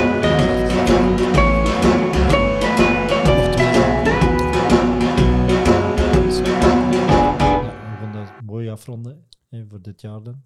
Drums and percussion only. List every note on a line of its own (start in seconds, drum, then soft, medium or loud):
0.23 snare soft
0.23 ride medium
0.39 kick loud
0.39 snare soft
0.39 ride medium
0.70 snare soft
0.70 ride medium
0.87 snare loud
0.87 ride medium
1.18 snare soft
1.18 ride medium
1.34 kick loud
1.34 snare soft
1.34 ride medium
1.66 snare soft
1.66 ride medium
1.82 snare loud
1.82 ride medium
2.13 snare soft
2.13 ride medium
2.30 kick loud
2.30 ride medium
2.61 snare soft
2.61 ride medium
2.77 snare loud
2.77 ride medium
3.08 snare soft
3.08 ride medium
3.25 kick loud
3.25 ride medium
3.57 snare soft
3.57 ride medium
3.74 snare loud
3.74 ride medium
4.05 snare soft
4.05 ride soft
4.21 kick loud
4.21 ride medium
4.53 snare soft
4.53 ride medium
4.69 snare loud
4.69 ride medium
5.00 snare soft
5.00 ride medium
5.18 kick loud
5.18 snare soft
5.18 ride medium
5.49 snare soft
5.49 ride medium
5.65 snare loud
5.65 ride medium
5.97 snare soft
5.97 ride medium
6.13 kick loud
6.13 ride medium
6.45 snare soft
6.45 ride medium
6.61 snare loud
6.61 ride medium
6.92 snare soft
6.92 ride medium
7.09 kick loud
7.09 snare medium
7.39 kick medium
7.39 crash medium